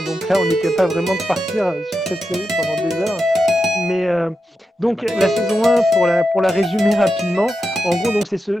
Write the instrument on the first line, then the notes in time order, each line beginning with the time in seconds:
steel-string acoustic guitar
0.05 F#4
0.21 A4
0.35 B4
0.50 A4
0.63 G#4
0.78 G4
0.90 G#4
1.06 B4
1.20 D#5
1.36 C#5
1.48 B4
1.92 D5
2.06 D#5
2.21 C#5
2.34 D#5
2.50 E5
2.63 D#5
2.77 F#4
2.91 B4
3.06 D#5
3.19 E5
3.35 F#5
3.48 G#5
3.64 G#5
5.08 E4
5.21 G#4
5.36 B4
5.49 C#5
5.64 E5
5.76 D#5
5.92 E5
6.49 F5
6.63 F#5
6.79 E5
6.91 D#5
7.07 C#5
7.19 D#5
7.35 E5
7.48 F#5
7.63 G5
7.76 G#5
7.92 F#5
8.05 D#5